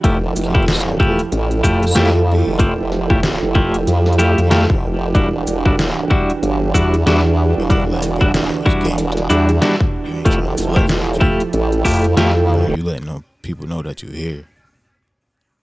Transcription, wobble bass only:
0.04 0.34 F1 loud
0.36 0.98 F1 loud
1.32 1.62 A1 loud
1.64 1.94 F2 loud
1.96 2.44 F2 loud
2.47 3.40 F1 medium
3.43 3.85 F1 medium
3.88 4.35 F2 loud
4.38 4.67 F2 loud
4.70 5.13 F1 medium
5.15 5.45 E1 loud
5.47 6.09 E1 medium
6.43 6.72 G1 loud
6.75 7.04 E2 loud
7.07 7.54 E2 loud
7.58 8.50 E1 loud
8.85 9.28 E1 loud
9.30 9.60 E2 loud
10.26 10.55 F1 loud
10.58 11.02 F1 loud
11.02 11.19 E1 loud
11.54 11.83 A1 loud
11.85 12.15 F2 loud
12.17 12.65 F2 loud
12.68 12.76 F1 loud

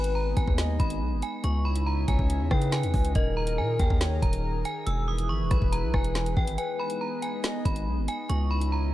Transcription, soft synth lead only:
0.00 0.54 B4 loud
0.59 0.99 D#5 medium
2.08 2.49 C#5 medium
2.51 3.11 B4 medium
3.16 3.97 A#4 loud
4.01 4.41 C#5 medium
5.51 6.54 B4 medium
6.58 7.40 B4 loud
7.44 7.84 D#5 medium

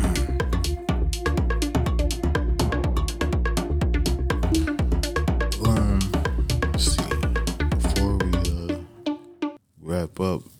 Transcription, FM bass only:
0.04 0.12 D2 medium
0.16 0.25 C2 medium
0.28 0.37 C2 medium
0.53 0.61 F2 loud
0.64 0.74 D2 medium
1.01 1.10 D2 loud
1.26 1.34 D2 medium
1.75 1.83 D2 medium
1.99 2.07 D2 medium
2.23 2.32 D2 medium
2.48 2.56 C2 medium
2.59 2.69 D2 loud
2.72 2.81 C2 loud
2.97 3.05 D2 loud
3.21 3.29 D2 medium
3.70 3.78 D2 medium
3.94 4.03 D2 medium
4.06 4.15 C2 loud
4.19 4.27 C2 medium
4.43 4.51 F2 medium
4.55 4.64 D2 medium
4.92 5.00 D2 loud
5.16 5.25 D2 medium
5.65 5.73 D2 medium
5.89 5.98 D2 medium
6.14 6.22 D2 medium
6.38 6.47 C2 loud
6.50 6.59 D2 medium
6.62 6.71 D2 medium
6.87 6.95 D2 loud
7.11 7.20 D2 medium
7.60 7.68 D2 medium
7.84 7.93 D2 medium
7.96 8.05 C2 medium
8.09 8.17 C2 medium
8.33 8.42 F2 loud
8.45 8.54 D2 medium

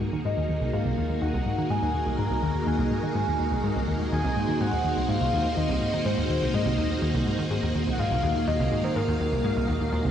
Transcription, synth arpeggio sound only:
0.01 0.12 G#2 medium
0.13 0.18 D#3 medium
0.25 0.34 G#2 loud
0.37 0.46 D#2 loud
0.49 0.61 D#2 medium
0.61 0.70 C2 medium
0.73 0.82 G#2 loud
0.86 0.95 C2 medium
0.98 1.07 D#2 medium
1.10 1.21 D#2 medium
1.22 1.31 D#2 loud
1.34 1.43 C2 loud
1.46 1.57 G#2 medium
1.58 1.64 D#3 medium
1.70 1.79 G#2 loud
1.82 1.91 D#2 loud
1.94 2.06 D#2 medium
2.07 2.16 C2 medium
2.19 2.28 G#2 loud
2.31 2.40 C2 loud
2.43 2.52 D#2 loud
2.55 2.66 D#2 medium
2.67 2.76 D#2 loud
2.79 2.88 C2 loud
2.91 3.03 G#2 medium
3.03 3.09 D#3 medium
3.15 3.24 G#2 loud
3.27 3.36 D#2 loud
3.40 3.51 D#2 medium
3.52 3.61 C2 medium
3.64 3.73 G#2 medium
3.76 3.85 C2 loud
3.88 3.97 D#2 medium
4.00 4.11 D#2 medium
4.12 4.21 D#2 loud
4.24 4.33 C2 loud
4.36 4.48 G#2 medium
4.48 4.54 D#3 medium
4.60 4.69 G#2 loud
4.72 4.82 D#2 loud
4.84 4.96 D#2 medium
4.97 5.06 C2 medium
5.08 5.18 G#2 loud
5.21 5.30 C2 loud
5.33 5.42 D#2 loud
5.45 5.56 D#2 medium
5.57 5.66 D#2 medium
5.69 5.78 C2 loud
5.81 5.93 G#2 medium
5.93 5.99 D#3 medium
6.05 6.15 G#2 loud
6.17 6.27 D#2 loud
6.29 6.41 D#2 medium
6.42 6.51 C2 medium
6.54 6.63 G#2 loud
6.66 6.75 C2 loud
6.78 6.87 D#2 medium
6.90 7.01 D#2 medium
7.02 7.11 D#2 medium
7.14 7.23 C2 loud
7.26 7.38 G#2 medium
7.39 7.44 D#3 medium
7.51 7.60 G#2 loud
7.63 7.72 D#2 loud
7.75 7.86 D#2 medium
7.87 7.96 C2 medium
7.99 8.08 G#2 loud
8.11 8.20 C2 loud
8.23 8.32 D#2 loud
8.35 8.46 D#2 medium
8.48 8.57 D#2 loud
8.60 8.69 C2 loud
8.72 8.83 G#2 medium
8.84 8.89 D#3 medium
8.96 9.05 G#2 loud
9.08 9.17 D#2 loud
9.20 9.32 D#2 medium
9.32 9.41 C2 medium
9.44 9.53 G#2 medium
9.56 9.65 C2 loud
9.68 9.77 D#2 loud
9.81 9.92 D#2 medium
9.93 10.02 D#2 loud
10.05 10.10 C2 loud

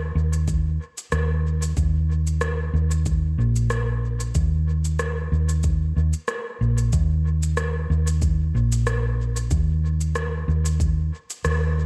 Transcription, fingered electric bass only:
0.00 0.13 D#2 medium
0.15 0.77 D#2 medium
1.12 1.74 D#2 medium
1.77 2.71 D#2 medium
2.74 3.35 D#2 medium
3.38 4.32 A#1 medium
4.35 5.29 D#2 medium
5.32 5.94 D#2 medium
5.97 6.12 D#2 medium
6.61 6.90 A#1 medium
6.93 7.87 D#2 loud
7.90 8.52 D#2 medium
8.55 9.48 A#1 medium
9.51 10.45 D#2 medium
10.48 11.10 D#2 medium
11.45 11.85 D#2 medium

